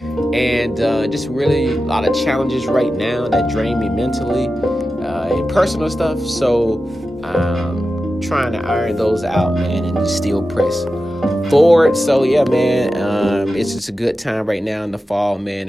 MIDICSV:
0, 0, Header, 1, 2, 480
1, 0, Start_track
1, 0, Tempo, 633580
1, 1108, Time_signature, 3, 2, 24, 8
1, 3016, Tempo, 674916
1, 6376, Tempo, 635593
1, 8776, Tempo, 676437
1, 10125, End_track
2, 0, Start_track
2, 0, Title_t, "Felt piano"
2, 0, Program_c, 0, 0
2, 0, Control_c, 0, 64, 127
2, 0, Note_on_c, 0, 39, 37
2, 0, Note_on_c, 0, 58, 28
2, 0, Note_on_c, 0, 72, 65
2, 130, Note_on_c, 0, 70, 48
2, 134, Note_off_c, 0, 72, 0
2, 148, Note_on_c, 0, 62, 31
2, 292, Note_off_c, 0, 58, 0
2, 391, Note_on_c, 0, 67, 31
2, 533, Note_off_c, 0, 62, 0
2, 605, Note_off_c, 0, 67, 0
2, 616, Note_on_c, 0, 67, 54
2, 622, Note_off_c, 0, 70, 0
2, 629, Note_on_c, 0, 62, 34
2, 866, Note_off_c, 0, 67, 0
2, 878, Note_on_c, 0, 67, 32
2, 1014, Note_off_c, 0, 62, 0
2, 1079, Note_off_c, 0, 39, 0
2, 1100, Note_on_c, 0, 70, 70
2, 1112, Note_on_c, 0, 39, 45
2, 1122, Control_c, 0, 64, 0
2, 1237, Control_c, 0, 64, 127
2, 1256, Note_off_c, 0, 67, 0
2, 1339, Note_on_c, 0, 58, 34
2, 1569, Note_on_c, 0, 72, 74
2, 1575, Note_off_c, 0, 70, 0
2, 1580, Note_on_c, 0, 62, 38
2, 1716, Note_off_c, 0, 58, 0
2, 1815, Note_on_c, 0, 67, 37
2, 1953, Note_off_c, 0, 62, 0
2, 2031, Note_on_c, 0, 74, 70
2, 2042, Note_off_c, 0, 72, 0
2, 2042, Note_on_c, 0, 62, 36
2, 2190, Note_off_c, 0, 67, 0
2, 2275, Note_on_c, 0, 67, 36
2, 2427, Note_off_c, 0, 62, 0
2, 2497, Note_off_c, 0, 39, 0
2, 2518, Note_off_c, 0, 74, 0
2, 2518, Note_on_c, 0, 77, 81
2, 2521, Note_off_c, 0, 67, 0
2, 2528, Note_on_c, 0, 38, 48
2, 2538, Control_c, 0, 64, 0
2, 2674, Control_c, 0, 64, 127
2, 2775, Note_on_c, 0, 58, 35
2, 3017, Note_on_c, 0, 60, 35
2, 3159, Note_off_c, 0, 58, 0
2, 3241, Note_on_c, 0, 74, 61
2, 3247, Note_off_c, 0, 77, 0
2, 3250, Note_on_c, 0, 65, 33
2, 3391, Note_off_c, 0, 60, 0
2, 3480, Note_off_c, 0, 74, 0
2, 3480, Note_on_c, 0, 72, 57
2, 3487, Note_on_c, 0, 60, 31
2, 3626, Note_off_c, 0, 65, 0
2, 3725, Note_on_c, 0, 65, 30
2, 3867, Note_off_c, 0, 60, 0
2, 3936, Note_off_c, 0, 38, 0
2, 3949, Note_off_c, 0, 72, 0
2, 3960, Note_on_c, 0, 72, 62
2, 3970, Note_on_c, 0, 38, 38
2, 3975, Control_c, 0, 64, 0
2, 4111, Note_off_c, 0, 65, 0
2, 4121, Control_c, 0, 64, 127
2, 4219, Note_on_c, 0, 58, 26
2, 4449, Note_off_c, 0, 72, 0
2, 4452, Note_on_c, 0, 70, 42
2, 4466, Note_on_c, 0, 60, 29
2, 4604, Note_off_c, 0, 58, 0
2, 4706, Note_on_c, 0, 65, 29
2, 4850, Note_off_c, 0, 60, 0
2, 4935, Note_on_c, 0, 60, 26
2, 5091, Note_off_c, 0, 65, 0
2, 5182, Note_on_c, 0, 65, 27
2, 5185, Note_off_c, 0, 70, 0
2, 5327, Note_off_c, 0, 60, 0
2, 5400, Note_off_c, 0, 38, 0
2, 5409, Note_on_c, 0, 72, 62
2, 5424, Note_off_c, 0, 65, 0
2, 5427, Note_on_c, 0, 41, 40
2, 5438, Control_c, 0, 64, 0
2, 5538, Control_c, 0, 64, 127
2, 5677, Note_on_c, 0, 56, 27
2, 5898, Note_on_c, 0, 63, 31
2, 6047, Note_off_c, 0, 56, 0
2, 6145, Note_on_c, 0, 65, 30
2, 6283, Note_off_c, 0, 63, 0
2, 6362, Note_on_c, 0, 77, 61
2, 6370, Note_off_c, 0, 72, 0
2, 6374, Note_on_c, 0, 68, 34
2, 6532, Note_off_c, 0, 65, 0
2, 6627, Note_on_c, 0, 65, 31
2, 6767, Note_off_c, 0, 68, 0
2, 6836, Note_off_c, 0, 41, 0
2, 6856, Note_on_c, 0, 75, 70
2, 6857, Note_off_c, 0, 77, 0
2, 6872, Note_on_c, 0, 41, 40
2, 6879, Control_c, 0, 64, 0
2, 7006, Control_c, 0, 64, 127
2, 7010, Note_off_c, 0, 65, 0
2, 7107, Note_on_c, 0, 56, 32
2, 7322, Note_on_c, 0, 74, 67
2, 7335, Note_on_c, 0, 63, 35
2, 7340, Note_off_c, 0, 75, 0
2, 7488, Note_off_c, 0, 56, 0
2, 7579, Note_on_c, 0, 65, 38
2, 7722, Note_off_c, 0, 63, 0
2, 7804, Note_on_c, 0, 72, 72
2, 7812, Note_off_c, 0, 74, 0
2, 7823, Note_on_c, 0, 68, 37
2, 7964, Note_off_c, 0, 65, 0
2, 8053, Note_on_c, 0, 65, 40
2, 8203, Note_off_c, 0, 68, 0
2, 8271, Note_off_c, 0, 41, 0
2, 8279, Note_on_c, 0, 74, 77
2, 8288, Note_off_c, 0, 72, 0
2, 8288, Note_on_c, 0, 43, 49
2, 8293, Note_off_c, 0, 65, 0
2, 8311, Control_c, 0, 64, 0
2, 8421, Control_c, 0, 64, 127
2, 8534, Note_on_c, 0, 58, 37
2, 8755, Note_on_c, 0, 72, 71
2, 8769, Note_off_c, 0, 74, 0
2, 8771, Note_on_c, 0, 62, 37
2, 8916, Note_off_c, 0, 58, 0
2, 8994, Note_on_c, 0, 65, 38
2, 9145, Note_off_c, 0, 62, 0
2, 9224, Note_on_c, 0, 70, 67
2, 9232, Note_off_c, 0, 72, 0
2, 9236, Note_on_c, 0, 62, 33
2, 9378, Note_off_c, 0, 65, 0
2, 9476, Note_on_c, 0, 65, 32
2, 9627, Note_off_c, 0, 62, 0
2, 9697, Note_off_c, 0, 43, 0
2, 9714, Note_on_c, 0, 67, 55
2, 9720, Note_off_c, 0, 70, 0
2, 9732, Note_on_c, 0, 43, 38
2, 9746, Control_c, 0, 64, 0
2, 9875, Note_off_c, 0, 65, 0
2, 9883, Control_c, 0, 64, 127
2, 9979, Note_on_c, 0, 58, 28
2, 10125, Note_off_c, 0, 43, 0
2, 10125, Note_off_c, 0, 58, 0
2, 10125, Note_off_c, 0, 67, 0
2, 10125, End_track
0, 0, End_of_file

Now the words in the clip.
And uh, just really a lot of challenges right now that drain me mentally uh, and personal stuff. So, um, trying to iron those out, man, and still press forward. So yeah, man, um, it's just a good time right now in the fall, man,